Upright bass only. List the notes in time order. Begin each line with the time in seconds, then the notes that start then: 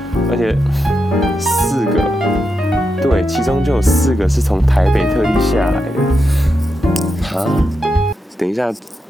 Already playing: G1
0.13 A#1
0.50 C#2
0.86 F#2
1.23 F2
1.60 A#2
1.98 G#2
2.35 G2
2.74 F#2
3.11 E2
3.47 B1
3.85 D#2
4.22 C#2
4.60 C2
4.96 A#1
5.09 G#1
5.21 F1
5.33 G#1
5.70 A#1
6.10 C#2
6.46 D#2
6.83 F2
7.20 G#2
7.58 D#2
7.95 G2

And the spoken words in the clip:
而且四个，对，其中就有四个是从台北特地下来的。啊？等一下，